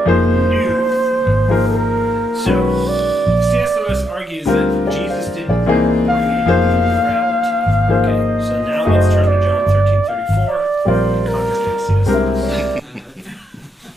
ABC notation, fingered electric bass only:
X:1
M:4/4
L:1/16
Q:"Swing 16ths" 1/4=75
K:Fdor
V:1 name="Fingered electric bass" clef=bass
F,,,3 z3 A,,,4- A,,, z =B,,,4 | B,,,2 z C,, z2 D,,4 z B,,, C,,4 | F,,,3 z3 A,,,4- A,,, z ^F,,,4 | G,,,2 z A,,, z2 B,,,4 z G,,, C,,4 |]